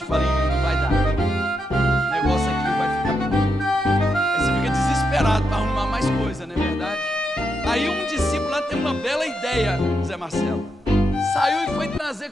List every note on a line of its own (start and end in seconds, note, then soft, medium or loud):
0.08 0.86 C2 medium
0.08 0.86 C3 medium
0.08 0.85 D#3 medium
0.08 0.86 G3 medium
0.08 0.86 C4 medium
0.08 0.86 D#4 medium
0.08 0.86 G4 medium
0.08 0.48 D#5 medium
0.12 0.48 D#4 medium
0.12 0.87 G4 medium
0.50 0.89 F4 medium
0.50 0.87 F5 medium
0.90 1.12 G1 medium
0.90 1.13 G2 medium
0.90 1.12 D#3 medium
0.90 1.13 G3 medium
0.90 1.12 C4 medium
0.90 1.13 C4 medium
0.90 1.12 D#4 medium
0.90 1.12 G4 medium
0.90 1.13 G4 medium
0.90 1.04 G4 medium
0.90 1.05 G5 medium
1.05 1.12 D#4 medium
1.05 1.10 D#5 medium
1.16 1.40 F2 medium
1.16 1.40 F3 medium
1.16 1.39 G#3 medium
1.16 1.40 G#3 medium
1.16 1.40 C4 medium
1.16 1.39 F4 medium
1.16 1.56 F4 medium
1.16 1.39 G4 medium
1.16 1.40 G4 medium
1.16 1.55 F5 medium
1.59 1.65 G4 medium
1.59 1.64 G5 medium
1.70 1.93 C2 medium
1.70 1.93 C3 medium
1.70 1.93 F3 medium
1.70 1.93 G#3 medium
1.70 1.93 C4 medium
1.70 1.93 F4 medium
1.70 2.09 F4 medium
1.70 1.93 G4 medium
1.70 2.13 F5 medium
2.12 2.24 G#4 medium
2.12 2.25 G#5 medium
2.22 3.01 D2 medium
2.22 3.01 D3 medium
2.22 3.00 A3 medium
2.22 3.01 C4 medium
2.22 3.01 D4 medium
2.22 3.01 A4 medium
2.22 2.66 F#5 medium
2.26 2.63 F#4 medium
2.65 3.03 G4 medium
2.65 3.02 G5 medium
3.04 3.27 A1 medium
3.04 3.27 A1 loud
3.04 3.27 A2 medium
3.04 3.27 D3 medium
3.04 3.27 A3 medium
3.04 3.27 C4 medium
3.04 3.27 D4 medium
3.04 3.27 F#4 medium
3.04 3.28 F#4 medium
3.04 3.13 A4 medium
3.04 3.11 A5 medium
3.20 3.26 F#4 medium
3.20 3.26 F#5 medium
3.31 3.54 G1 medium
3.31 3.54 G2 medium
3.31 3.54 D#3 medium
3.31 3.54 G3 medium
3.31 3.54 C4 medium
3.31 3.54 D#4 medium
3.31 3.54 G4 medium
3.31 3.44 G4 medium
3.31 3.44 G5 medium
3.59 3.96 G4 medium
3.59 3.97 G5 loud
3.85 4.08 G1 medium
3.85 4.08 G2 medium
3.85 4.08 D3 medium
3.85 4.08 G3 medium
3.85 4.08 B3 medium
3.85 4.09 D4 medium
3.85 4.08 G4 medium
3.85 4.09 G4 medium
4.00 4.12 D#4 medium
4.00 4.12 D#5 medium
4.13 4.63 F4 medium
4.13 4.63 F5 medium
4.37 5.16 C2 medium
4.37 5.16 C3 medium
4.37 5.15 D#3 medium
4.37 5.16 C4 medium
4.37 5.16 D4 medium
4.37 5.17 G4 medium
4.67 5.18 G4 medium
4.67 5.17 G5 medium
5.18 5.97 G1 medium
5.18 5.97 G2 medium
5.18 5.96 D#3 medium
5.18 5.97 C4 medium
5.18 5.98 C4 medium
5.18 5.98 D4 medium
5.18 5.33 D#4 medium
5.18 5.33 D#5 medium
5.22 5.99 G4 medium
5.48 6.26 C4 medium
5.48 6.25 C5 medium
6.01 6.24 C2 medium
6.01 6.25 C2 medium
6.01 6.24 C3 medium
6.01 6.24 D#3 medium
6.01 6.24 C4 medium
6.01 6.25 C4 medium
6.01 6.24 D4 medium
6.01 6.25 D4 medium
6.01 6.25 D#4 medium
6.01 6.24 G4 medium
6.55 6.78 D#2 medium
6.55 6.79 D#2 medium
6.55 6.79 D#3 medium
6.55 6.79 G3 medium
6.55 6.78 A#3 medium
6.55 6.78 D4 medium
6.55 6.79 D4 medium
6.55 6.79 D#4 medium
6.55 6.79 G4 medium
6.83 7.39 D#5 loud
7.36 7.59 A#1 soft
7.36 7.60 A#1 medium
7.36 7.60 A#2 soft
7.36 7.59 D#3 soft
7.36 7.60 G3 soft
7.36 7.60 A#3 soft
7.36 7.59 D4 soft
7.36 7.60 D4 soft
7.36 7.60 D#4 soft
7.36 7.60 G4 soft
7.36 7.66 F5 medium
7.63 7.87 D#2 medium
7.63 7.86 D#3 medium
7.63 7.86 G#3 medium
7.63 7.87 G#3 medium
7.63 7.86 C4 medium
7.63 7.87 C4 medium
7.63 7.87 G4 medium
7.63 8.20 D#5 medium
8.17 8.40 D#2 medium
8.17 8.41 D#2 medium
8.17 8.40 D#3 medium
8.17 8.40 G#3 medium
8.17 8.40 C4 medium
8.17 8.41 C4 medium
8.17 8.40 G4 medium
8.17 8.41 G4 medium
8.17 8.72 D5 medium
8.71 8.94 F2 medium
8.71 8.94 F3 medium
8.71 8.94 G#3 medium
8.71 8.94 C4 medium
8.71 8.95 C4 medium
8.71 8.95 F4 medium
8.71 8.95 G#4 medium
8.71 9.28 C5 medium
9.27 9.80 F5 medium
9.52 9.75 C2 medium
9.52 9.75 C2 soft
9.52 9.75 C3 medium
9.52 9.75 F3 soft
9.52 9.75 G#3 soft
9.52 9.75 C4 soft
9.52 9.76 F4 soft
9.52 9.75 G#4 soft
9.78 10.02 F2 medium
9.78 10.02 F3 medium
9.78 10.01 G#3 medium
9.78 10.02 G#3 medium
9.78 10.02 C#4 medium
9.78 10.02 F4 medium
9.78 10.02 G#4 medium
10.32 10.55 F2 medium
10.32 10.56 F2 medium
10.32 10.56 F3 medium
10.32 10.55 G#3 medium
10.32 10.56 G#3 medium
10.32 10.55 C#4 medium
10.32 10.56 C#4 medium
10.32 10.56 F4 medium
10.32 10.56 G#4 medium
10.86 11.09 G1 medium
10.86 11.09 G2 medium
10.86 11.09 D3 medium
10.86 11.09 G3 medium
10.86 11.09 B3 medium
10.86 11.09 F4 medium
11.14 11.69 G5 loud
11.67 11.90 D2 medium
11.67 11.90 D3 medium
11.67 11.90 G3 soft
11.67 11.90 B3 soft
11.67 11.90 F4 soft
11.67 11.90 F4 medium
11.67 11.94 D5 medium
11.93 11.98 A1 medium
11.93 11.98 A2 medium
11.93 11.98 C3 medium
11.93 11.98 F3 medium
11.93 11.98 A3 medium
11.93 11.98 C4 medium
11.93 11.98 F4 medium
11.93 11.98 D#5 medium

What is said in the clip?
e fala, não vai dar. O negócio aqui vai ficar pouco. Aí você fica desesperado para arrumar mais coisa, não é verdade? Aí um discípulo lá teve uma bela ideia, Zé Marcelo. Saiu e foi trazer